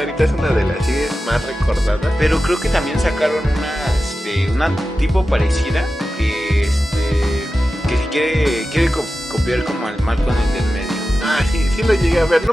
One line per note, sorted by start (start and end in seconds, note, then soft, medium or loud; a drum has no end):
0.00 0.46 C#3 medium
0.00 0.46 G#3 medium
0.00 0.46 B3 medium
0.00 0.46 C#4 medium
0.00 0.46 E4 medium
0.00 5.36 E4 medium
0.00 0.52 A#4 medium
0.00 0.09 B4 medium
0.00 0.39 C#5 medium
0.00 0.46 D#5 medium
0.00 0.51 F#5 medium
0.08 0.37 B4 medium
0.08 0.37 E5 medium
0.19 0.33 C#2 loud
0.19 kick loud
0.19 open hi-hat medium
0.19 tambourine medium
0.38 0.47 E1 loud
0.38 0.50 G#4 medium
0.38 0.68 C#5 medium
0.38 snare medium
0.38 closed hi-hat medium
0.49 0.72 F#1 loud
0.49 5.36 F#3 medium
0.49 2.91 A3 medium
0.49 5.36 A3 medium
0.49 0.78 E4 loud
0.49 2.91 E4 medium
0.49 2.91 F#4 medium
0.49 0.79 G#4 loud
0.49 5.36 G#4 medium
0.49 2.92 G#4 medium
0.49 0.79 A4 medium
0.49 0.79 B4 loud
0.49 5.36 B4 medium
0.49 2.92 B4 medium
0.49 kick loud
0.49 closed hi-hat medium
0.80 1.69 C#5 loud
0.80 kick medium
0.80 closed hi-hat medium
0.80 tambourine medium
1.00 1.05 F#1 medium
1.00 closed hi-hat medium
1.11 snare loud
1.11 clap medium
1.11 closed hi-hat medium
1.11 tambourine loud
1.30 1.39 F#1 loud
1.41 1.63 E4 medium
1.41 1.63 G#4 medium
1.41 1.63 A4 medium
1.41 1.64 B4 medium
1.41 open hi-hat medium
1.41 tambourine medium
1.61 1.69 F#1 medium
1.61 kick medium
1.61 closed hi-hat medium
1.72 1.95 F#1 medium
1.72 1.87 C#5 loud
1.72 closed hi-hat medium
1.72 tambourine medium
2.02 2.24 E4 medium
2.02 2.25 G#4 medium
2.02 2.25 A4 medium
2.02 2.25 B4 medium
2.02 2.97 E5 loud
2.02 kick medium
2.02 closed hi-hat medium
2.02 tambourine medium
2.22 2.30 E1 loud
2.22 kick loud
2.22 closed hi-hat medium
2.33 2.47 F#1 loud
2.33 snare loud
2.33 clap loud
2.33 closed hi-hat medium
2.33 tambourine loud
2.64 2.78 E1 loud
2.64 2.86 E4 medium
2.64 2.86 G#4 medium
2.64 2.86 A4 medium
2.64 2.86 B4 medium
2.64 open hi-hat medium
2.64 tambourine medium
2.83 snare medium
2.83 closed hi-hat medium
2.94 3.08 F#1 loud
2.94 5.35 A3 medium
2.94 3.23 E4 loud
2.94 5.36 E4 medium
2.94 5.36 F#4 medium
2.94 3.23 G#4 medium
2.94 5.36 G#4 medium
2.94 3.23 A4 medium
2.94 3.24 B4 loud
2.94 3.46 B4 loud
2.94 5.37 B4 medium
2.94 kick loud
2.94 closed hi-hat medium
3.25 closed hi-hat medium
3.25 tambourine medium
3.45 3.53 E1 medium
3.45 3.58 C#5 medium
3.45 kick loud
3.45 closed hi-hat medium
3.56 4.79 E5 loud
3.56 snare loud
3.56 clap medium
3.56 closed hi-hat medium
3.56 tambourine loud
3.75 3.80 F#1 medium
3.86 4.00 F#1 medium
3.86 4.08 E4 medium
3.86 4.08 G#4 medium
3.86 4.08 A4 medium
3.86 4.09 B4 medium
3.86 kick loud
3.86 open hi-hat medium
3.86 tambourine medium
4.06 closed hi-hat soft
4.17 closed hi-hat medium
4.17 tambourine medium
4.36 4.44 F#2 loud
4.48 kick medium
4.48 closed hi-hat medium
4.48 tambourine medium
4.67 4.75 F#2 loud
4.67 4.83 E4 medium
4.67 4.83 G#4 medium
4.67 4.83 A4 medium
4.67 4.83 B4 medium
4.67 snare medium
4.67 closed hi-hat medium
4.78 snare loud
4.78 clap loud
4.78 closed hi-hat medium
4.78 tambourine medium
4.97 5.06 G#1 medium
5.09 5.23 A1 loud
5.09 kick medium
5.09 open hi-hat medium
5.09 tambourine medium
5.28 5.36 B1 loud
5.28 snare medium
5.28 closed hi-hat medium
5.39 5.62 C#2 loud
5.39 10.26 C#3 medium
5.39 7.80 B3 medium
5.39 10.26 B3 medium
5.39 7.81 C#4 medium
5.39 10.26 C#4 medium
5.39 5.68 D#4 loud
5.39 12.47 E4 medium
5.39 5.69 E4 loud
5.39 7.81 E4 medium
5.39 7.81 G#4 medium
5.39 5.69 B4 loud
5.39 6.03 C#5 loud
5.39 7.81 C#5 medium
5.39 kick loud
5.39 closed hi-hat medium
5.70 kick medium
5.70 closed hi-hat medium
5.70 tambourine medium
5.89 5.94 C#2 medium
5.89 closed hi-hat medium
6.01 6.62 D#5 loud
6.01 snare loud
6.01 clap medium
6.01 closed hi-hat loud
6.01 tambourine loud
6.20 6.28 C#2 loud
6.31 6.53 D#4 medium
6.31 6.53 E4 medium
6.31 6.53 B4 medium
6.31 open hi-hat medium
6.31 tambourine medium
6.50 6.59 C#2 loud
6.50 kick medium
6.50 closed hi-hat medium
6.62 6.84 C#2 medium
6.62 7.13 E5 loud
6.62 closed hi-hat medium
6.62 tambourine medium
6.92 7.14 D#4 medium
6.92 7.15 E4 medium
6.92 7.15 B4 medium
6.92 kick medium
6.92 closed hi-hat medium
6.92 tambourine medium
7.11 7.20 B1 loud
7.11 7.55 D#5 loud
7.11 kick loud
7.11 closed hi-hat medium
7.23 7.37 C#2 loud
7.23 snare loud
7.23 clap loud
7.23 closed hi-hat medium
7.23 tambourine loud
7.54 7.68 B1 loud
7.54 7.76 D#4 medium
7.54 7.76 E4 medium
7.54 7.76 B4 medium
7.54 8.15 E5 loud
7.54 open hi-hat medium
7.54 tambourine medium
7.73 snare medium
7.73 closed hi-hat medium
7.84 7.98 C#2 loud
7.84 10.25 B3 medium
7.84 10.25 C#4 medium
7.84 8.13 D#4 loud
7.84 8.13 E4 medium
7.84 10.26 E4 medium
7.84 10.26 G#4 medium
7.84 8.14 B4 loud
7.84 10.26 C#5 medium
7.84 kick loud
7.84 closed hi-hat medium
8.15 closed hi-hat medium
8.15 tambourine medium
8.35 8.43 B1 medium
8.35 kick loud
8.35 closed hi-hat medium
8.46 8.79 F#5 loud
8.46 snare loud
8.46 clap medium
8.46 closed hi-hat medium
8.46 tambourine loud
8.65 8.69 C#2 medium
8.76 8.90 C#2 loud
8.76 8.98 D#4 medium
8.76 8.98 E4 medium
8.76 8.98 B4 medium
8.76 9.99 E5 loud
8.76 kick loud
8.76 open hi-hat medium
8.76 tambourine medium
8.96 closed hi-hat soft
9.07 closed hi-hat medium
9.07 tambourine medium
9.38 9.60 B1 medium
9.38 kick medium
9.38 closed hi-hat medium
9.38 tambourine medium
9.56 9.73 D#4 medium
9.56 9.73 E4 medium
9.56 9.73 B4 medium
9.56 closed hi-hat medium
9.68 snare loud
9.68 clap loud
9.68 closed hi-hat medium
9.68 tambourine loud
9.98 10.12 C#2 medium
9.98 kick medium
9.98 open hi-hat medium
9.98 tambourine medium
10.17 10.26 E1 loud
10.17 10.34 D#4 medium
10.17 10.28 E4 medium
10.17 10.34 B4 medium
10.17 snare medium
10.17 closed hi-hat medium
10.29 10.52 F#1 loud
10.29 12.47 F#3 medium
10.29 12.47 A3 medium
10.29 10.58 A3 loud
10.29 12.47 A3 medium
10.29 10.58 B3 medium
10.29 12.47 E4 medium
10.29 10.58 E4 loud
10.29 12.47 F#4 medium
10.29 12.47 G#4 medium
10.29 10.58 G#4 loud
10.29 12.47 G#4 medium
10.29 12.47 B4 medium
10.29 10.81 C#5 loud
10.29 kick loud
10.29 closed hi-hat medium
10.60 kick medium
10.60 closed hi-hat medium
10.60 tambourine medium
10.79 10.84 F#1 medium
10.79 11.23 D#5 loud
10.79 closed hi-hat medium
10.90 snare loud
10.90 clap loud
10.90 closed hi-hat loud
10.90 tambourine loud
11.09 11.18 F#1 loud
11.21 11.43 A3 medium
11.21 11.43 B3 medium
11.21 11.43 E4 medium
11.21 11.43 G#4 medium
11.21 11.83 E5 loud
11.21 open hi-hat medium
11.21 tambourine medium
11.40 11.48 F#1 loud
11.40 kick medium
11.40 closed hi-hat medium
11.51 11.74 F#1 medium
11.51 closed hi-hat medium
11.51 tambourine medium
11.82 12.04 A3 medium
11.82 12.04 B3 medium
11.82 12.04 E4 medium
11.82 12.04 G#4 medium
11.82 12.46 E5 loud
11.82 kick medium
11.82 closed hi-hat medium
11.82 tambourine medium
12.01 12.10 E1 loud
12.01 kick medium
12.01 closed hi-hat medium
12.12 12.26 F#1 loud
12.12 snare loud
12.12 clap loud
12.12 closed hi-hat medium
12.12 tambourine medium
12.43 12.47 A1 loud
12.43 12.47 A3 medium
12.43 12.47 B3 medium
12.43 12.47 E4 medium
12.43 12.47 G#4 medium
12.43 open hi-hat medium
12.43 tambourine medium